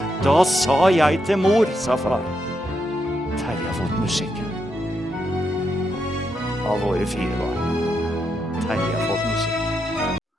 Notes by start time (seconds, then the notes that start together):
Already playing: A2 E3 A3 E4 F#4 C#5 F#5 A5
0.00 A1 A4
0.10 E5
0.19 F#1 F#2 C#3 F#3 C#4 F#4 F#5
0.40 C#3
0.60 F#1 F#2 A3 C#4 F#4 A4
0.81 F#1 F#2 C#3 F#3 C#5
1.01 F#1 F#2 F#3 A3 A4 C#5 A5
1.22 F#1 F#2 A3 C#4 A4
1.42 F1 F2 C3 A3 C4 F4 D5 A5
1.61 C3 C5
1.83 F1 F2 A3 F4 G4 A4
2.04 F1 F2 C3 A3 F5
2.23 F1 F2 C3 F3 A3 C4 F4 C5 A5
2.44 F1 F2 A3 F4 C5
2.63 D2 D3 D4 F4
2.67 D3 A3
2.86 A3
3.05 D2 A3 F4 A4
3.26 D2 A4 F5
3.30 D3 A3
3.47 E1 E2 D3 E3 B3 D4 E4 G#4 B4 B5
3.55 E2
3.63 E2
3.69 E1 E2 D4 E4 E5
3.79 E2
3.88 A1 A2 C#3 A3 A4 E5 A5 C#6
4.11 C#4
4.29 A1 G#3 C#4 E4 G#4 G#5
4.50 F#3 F#4 C#5 F#5
4.69 A1 E3 C#4 E4 E5
4.92 C#4
5.12 F#1 F#2 F#3 A#3 D#4 F#4 F#5 A#5
5.33 A#3
5.53 F#1 C#4 F#4
5.75 C#5
5.93 F#1 C#4 F#4 C#5 C#6
6.15 A#3
6.33 B1 B2 D#3 B3 B4 D#5 B5
6.55 B3
6.74 B1 A3 B3 F#4 A4 A5
6.94 G#3 G#4 D#5 G#5
7.14 B1 F#3 D#4 F#4 F#5
7.36 B3
7.53 E2 E3 G#3 E4 G#4 E5 G#5
7.57 B5
7.75 B3
7.96 E2 E4
8.16 E5
8.36 E2 E4
8.54 A3 B3 A4 A5
8.65 B3 B4 B5
8.72 A1 A2 C#5 C#6
8.77 E3 C#4 F#4 C#5 E5 C#6
8.93 A3 E5 E6
8.97 E4 E5
9.17 A1 E4
9.37 C#5
9.56 A1 C#4 E4
9.77 A3
9.95 F#1 F#2 F#3 A#3 D#4 D#5 F#5 A#5 D#6